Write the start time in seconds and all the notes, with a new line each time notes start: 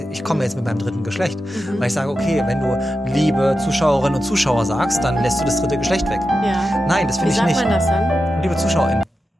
Already playing: G2 B3 G4 D5 E5
0.15 G3 B3 G4
0.65 G2
1.15 B3 G4
1.67 G3 B3 G4
2.16 C2 E5
2.38 G5
2.63 C4 G4 E5
3.11 G3 C4 G4 F5
3.34 G5
3.56 C2 F5
4.01 D4 F4 A5
4.48 A3 D4 F4 A5
4.84 G5
4.95 B1 F5
5.16 G#5
5.39 D4 F4 E5
5.84 G#3 D4 F4 F5
6.07 G#5
6.29 C2 G5
6.72 C4 E4 A5
6.95 A5
7.18 G3 C4 E4 G5
7.43 F5
7.65 E2 E5
7.87 G5
8.10 C4 E4 D5
8.55 G3 C4 E4 E5
8.79 G5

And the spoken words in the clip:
Ich komme jetzt mit meinem dritten Geschlecht. Weil ich sage, okay, wenn du liebe Zuschauerinnen und Zuschauer sagst, dann lässt du das dritte Geschlecht weg. Ja. Nein, das Wie finde ich sagt nicht. man das dann? Liebe ZuschauerInnen.